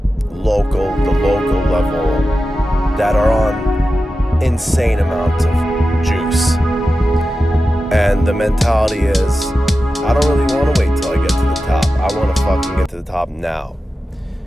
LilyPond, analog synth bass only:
\new Staff \with { instrumentName = "Analog synth bass" } { \clef bass \time 4/4 \key gis \phrygian \tempo 4 = 112 gis,,16 gis,,16 r16 gis,,16 fis,,16 gis,,16 r16 gis,,16 gis,,16 gis,,16 r16 gis,,16 gis,,16 gis,,16 r16 gis,,16 | gis,,16 gis,,16 r16 gis,,16 fis,,16 gis,,16 r16 gis,,16 gis,,16 gis,,16 r16 gis,,16 gis,,16 gis,,16 r16 gis,,16 | e,16 e,16 r16 e,16 b,,16 e,16 r16 e,16 e,16 e,16 r16 e,16 e,16 e,16 r16 e,16 | e,16 e,16 r16 e,16 b,,16 e,16 r16 e,16 e,16 e,16 r16 e,16 e,,16 e,16 r16 e,,16 |
cis,16 cis,16 r16 cis,16 b,,16 cis,16 r16 cis,16 cis,16 cis,16 r16 cis,16 cis,16 cis,16 r16 cis,16 | cis,16 cis,16 r16 cis,16 b,,16 cis,16 r16 cis,16 cis,16 cis,16 r16 cis,16 cis,16 cis,16 r16 cis,16 | }